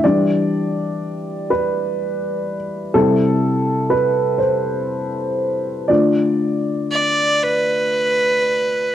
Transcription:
<<
  \new Staff \with { instrumentName = "Fiddle" } { \time 6/8 \key d \dorian \tempo 4. = 40 r2. | r2. | r4 d''8 b'4. | }
  \new Staff \with { instrumentName = "Upright piano" } { \time 6/8 \key d \dorian d''4. b'4 r8 | a'4 b'8 c''4. | d''2~ d''8 r8 | }
  \new Staff \with { instrumentName = "Upright piano" } { \clef bass \time 6/8 \key d \dorian <e g d'>4. r4. | <c g e'>4. r4. | <d a f'>4. r4. | }
>>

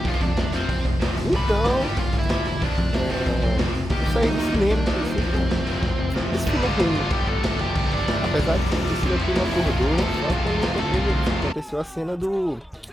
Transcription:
<<
  \new Staff \with { instrumentName = "Lead electric guitar" } { \time 4/4 \key g \mixolydian \tempo 4 = 187 <f' f''>8 <d' d''>4 <c' c''>4 r4. | <b' b''>4 <g' g''>4 <f' f''>8 <e' e''>4. | <d' d''>4 <d' d''>8 <c' c''>4. r4 | <g' g''>4 <ees' ees''>4 <d' d''>8 <d' d''>4 <c' c''>8~ |
<c' c''>2. r4 | <d' d''>8 <f' f''>4. <g' g''>8 <a' a''>4 <g' g''>8~ | <g' g''>8 <d' d''>2 r4. | <c' c''>8 <e' e''>4. <f' f''>8. <g' g''>16 <a' a''>4 |
<f' f''>4. <a' a''>8 <f' f''>4. r8 | }
  \new Staff \with { instrumentName = "Distorted electric guitar" } { \clef bass \time 4/4 \key g \mixolydian <f, c f>8 <f, c>8 <f, c>8 <f, c f>8 <f, c>8 <f, c>8 <f, c f>8 <f, c>8 | <g, d g>8 <g, d>8 <g, d>8 <g, d g>8 <g, d>8 <g, d>8 <g, d g>8 <g, d>8 | <f, c f>8 <f, c>8 <f, c>8 <f, c f>8 <f, c>8 <f, c>8 <f, c f>8 <f, c>8 | <ees g bes>8 <ees g>8 <ees g>8 <ees g bes>8 <ees g>8 <ees g>8 <ees g bes>8 <ees g>8 |
<f, c f>8 <f, c>8 <f, c>8 <f, c f>8 <f, c>8 <f, c>8 <f, c f>8 <f, c>8 | <g, d g b d'>4. <g, d g b d'>4. <g, d g b d'>4 | <g, d g b d'>4. <g, d g b d'>4. <g, d g b d'>4 | <f, c f a c'>4. <f, c f a c'>4. <f, c f a c'>4 |
<f, c f a c'>4. <f, c f a c'>4. <f, c f a c'>4 | }
  \new Staff \with { instrumentName = "Distorted electric guitar" } { \clef bass \time 4/4 \key g \mixolydian <f, c f>8 <f, c>8 <f, c>8 <f, c f>8 <f, c>8 <f, c>8 <f, c f>8 <f, c>8 | <g, d g>8 <g, d>8 <g, d>8 <g, d g>8 <g, d>8 <g, d>8 <g, d g>8 <g, d>8 | <f, c f>8 <f, c>8 <f, c>8 <f, c f>8 <f, c>8 <f, c>8 <f, c f>8 <f, c>8 | <ees bes ees'>8 <ees bes>8 <ees bes>8 <ees bes ees'>8 <ees bes>8 <ees bes>8 <ees bes ees'>8 <ees bes>8 |
<f, c f>8 <f, c>8 <f, c>8 <f, c f>8 <f, c>8 <f, c>8 <f, c f>8 <f, c>8 | <g, d g>2.~ <g, d g>8 <g, d g>8 | <g, d g>2.~ <g, d g>8 <g, d g>8 | <f, c f>2.~ <f, c f>8 <f, c f>8 |
<f, c f>2.~ <f, c f>8 <f, c f>8 | }
  \new Staff \with { instrumentName = "Picked electric bass" } { \clef bass \time 4/4 \key g \mixolydian f,,8 f,8 f,,8 f,,8 f,,8 f,,8 f,,8 f,,8 | g,,8 g,,8 g,,8 g,,8 g,,8 g,,8 g,,8 e,,8 | f,,8 f,8 f,,8 f,,8 f,,8 f,,8 f,,8 f,,8 | ees,8 ees,8 ees,8 ees,8 ees,8 ees,8 ees,8 ees,8 |
f,,8 f,8 f,,8 f,,8 f,,8 f,,8 f,,8 f,,8 | g,,4 g,,8 g,,8 g,,4 g,,8 f,,8 | g,,8 g,,8 g,,8 f,,8 d,8 f,,8 e,,4 | f,,4 f,,8 f,,8 f,,4 f,,8 d,8 |
f,,8 f,,8 f,,8 d,8 c,8 d,8 f,,4 | }
  \new DrumStaff \with { instrumentName = "Drums" } \drummode { \time 4/4 <hho bd>8 <hho bd>8 <hho sn>8 hho8 <hho bd>8 <hho bd>8 <hho sn>8 hho8 | <hho bd>8 <hho bd>8 <hho sn>8 hho8 <hho bd>8 <hho bd>8 <hho sn>8 hho8 | <hho bd>8 <hho bd>8 <hho sn>8 hho8 <hho bd>8 <hho bd>8 <hho sn>8 hho8 | <hho bd>8 <hho bd>8 <hho sn>8 hho8 <hho bd>8 <hho bd>8 <hho sn>8 hho8 |
<hho bd>8 <hho bd>8 <hho sn>8 hho8 <bd sn>4 sn8 sn8 | <cymc bd>8 cymc8 <cymc sn>8 cymc8 <cymc bd>8 <cymc bd>8 <cymc sn>8 cymc8 | <cymc bd>8 cymc8 <cymc sn>8 cymc8 <cymc bd>8 <cymc bd>8 <cymc sn>8 cymc8 | <cymc bd>8 cymc8 <cymc sn>8 cymc8 <cymc bd>8 <cymc bd>8 <cymc sn>8 cymc8 |
<cymc bd>8 cymc8 <cymc sn>8 cymc8 <cymc bd>8 <cymc bd>8 <cymc sn>8 cymc8 | }
>>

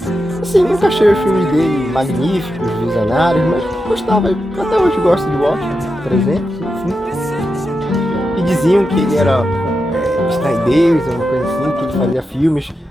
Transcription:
<<
  \new Staff \with { instrumentName = "Grand piano" } { \time 4/4 \key f \major \tempo 4 = 119 r1 | r1 | r1 | r1 |
<e' bes' c'' g''>2. <d' bes' c'' e''>4 | <a' e'' g''>1 | }
  \new Staff \with { instrumentName = "Flugelhorn" } { \time 4/4 \key f \major r4 f'8 a'8 a'4 g'8. r16 | r4 a'8 c''8 c''4 ces''8. r16 | r4 a'4 g'4 f'8. r16 | r4 f'8 a'8 bes'8 g'8 a'8 bes'8~ |
bes'8 c''8 bes'8 a'8 bes'8 bes'4 c''8~ | c''8 d''8 c''8 bes'8 c''8 d''4 r8 | }
  \new Staff \with { instrumentName = "Nylon-string guitar" } { \time 4/4 \key f \major << { <a e' g'>4 r8 <a e' g'>4. <a e' g'>8 r8 | <a e' g'>4 <a e' g'>4. <b ges' bes'>4 <bes f' a'>8~ | <bes f' a'>4. <bes f' a'>4. <bes f' a'>8 r8 | <bes f' a'>8 r8 <bes f' a'>4. <bes f' a'>4 <g bes e'>8~ |
<g bes e'>4. <g bes e'>4. <e bes d'>8 r8 | <a e' g'>8 r8 <a e' g'>4. <a e' g'>4 <g des' f'>8 | } \\ { f2 c2 | f2 c4 r4 | g2 d2 | g2 d2 |
c2 g,4 r4 | f2 c2 | } >> }
>>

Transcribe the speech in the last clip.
Assim, nunca achei os filmes dele magníficos, visionários, mas gostava. Até hoje gosto de Watchmen, por exemplo, enfim. E diziam que ele era é, Snyder, uma coisa assim, que ele fazia filmes